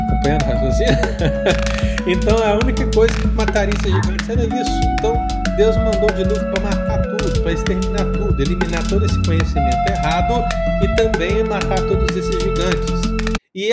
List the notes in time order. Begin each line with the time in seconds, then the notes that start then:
Already playing: F#5
0.09 A1 G#3, kick
0.24 A1 E3, closed hi-hat
0.40 E5, finger snap, closed hi-hat
0.56 C#3
0.72 kick
0.87 C#3, closed hi-hat
1.03 G#3 C#5, cross-stick, closed hi-hat
1.19 kick, closed hi-hat
1.35 C#3
1.51 A1 E3, finger snap, closed hi-hat
1.55 finger snap
1.59 finger snap
1.62 finger snap
1.66 finger snap, closed hi-hat
1.70 finger snap
1.74 finger snap
1.78 E1 G#3, finger snap, kick
1.98 A3 B4, finger snap
2.14 A1, closed hi-hat
2.22 closed hi-hat
2.30 G#3 A4, kick, closed hi-hat
2.37 closed hi-hat
2.45 E3
2.61 A1, finger snap, kick
2.77 A1 C#3, closed hi-hat
2.93 closed hi-hat
3.08 C#3, finger snap, closed hi-hat
3.11 finger snap
3.14 finger snap
3.16 finger snap
3.19 finger snap
3.22 G#3, finger snap, kick
3.40 closed hi-hat
3.48 cross-stick
3.56 C#3, closed hi-hat
3.72 E3, finger snap, closed hi-hat
3.76 finger snap
3.80 finger snap
3.83 A2, finger snap
4.03 G#3, kick, closed hi-hat
4.19 E3, finger snap, closed hi-hat
4.35 C#4, kick
4.37 kick
4.40 kick
4.43 kick
4.45 kick
4.48 C#4 F#5, kick
4.66 F#1 E4, closed hi-hat
4.82 E6, kick, closed hi-hat
4.98 C#3, finger snap
5.14 F#1, kick
5.30 F#1 C#3, closed hi-hat
5.45 F#3 E5, finger snap, closed hi-hat
5.77 C#3, kick
5.93 E3, closed hi-hat
6.09 C#5, finger snap, cross-stick, closed hi-hat
6.24 F#3, kick, closed hi-hat
6.30 closed hi-hat
6.35 closed hi-hat
6.40 A3
6.56 F#1, finger snap, closed hi-hat
6.72 F#3, closed hi-hat
6.87 E1 E3, kick
6.91 kick
6.95 kick
6.99 kick
7.03 B4
7.19 F#1 C#3, finger snap, closed hi-hat
7.23 closed hi-hat
7.27 closed hi-hat
7.31 kick, closed hi-hat
7.35 A4, closed hi-hat
7.51 C#3
7.66 F#1 F#3, finger snap, kick
7.82 F#1, closed hi-hat
7.98 C#3, closed hi-hat
8.14 E3
8.30 kick
8.45 F#3, closed hi-hat
8.61 A3, cross-stick, closed hi-hat
8.65 closed hi-hat
8.69 closed hi-hat
8.73 finger snap, closed hi-hat
8.77 closed hi-hat
8.81 closed hi-hat
8.85 closed hi-hat
8.89 F#2 F#3, closed hi-hat
9.09 E3, kick, closed hi-hat
9.24 closed hi-hat
9.40 C#2 C#3, finger snap, kick
9.56 F5
9.72 F1 C#3, closed hi-hat
9.87 F3, finger snap, kick, closed hi-hat
9.95 closed hi-hat
10.03 closed hi-hat
10.11 closed hi-hat
10.19 F1 C3, kick
10.35 F1 E3
10.51 E5, finger snap, closed hi-hat
10.66 F3
10.82 A3, kick
10.93 kick
10.98 finger snap, closed hi-hat
11.03 kick
11.14 F3 A4, cross-stick, closed hi-hat
11.30 E3, kick, closed hi-hat
11.61 F1 C3, finger snap, closed hi-hat
11.77 closed hi-hat
11.93 C2 C3, kick
12.09 F3, finger snap
12.24 F1
12.32 closed hi-hat
12.40 C3, closed hi-hat
12.56 E3, closed hi-hat
12.61 closed hi-hat
12.66 closed hi-hat
12.72 F1, finger snap, closed hi-hat
12.77 closed hi-hat
12.82 closed hi-hat
12.87 F1 F3, closed hi-hat
13.03 A3, closed hi-hat
13.19 finger snap, closed hi-hat
13.23 finger snap, closed hi-hat
13.27 closed hi-hat
13.31 finger snap, closed hi-hat
13.35 F3, closed hi-hat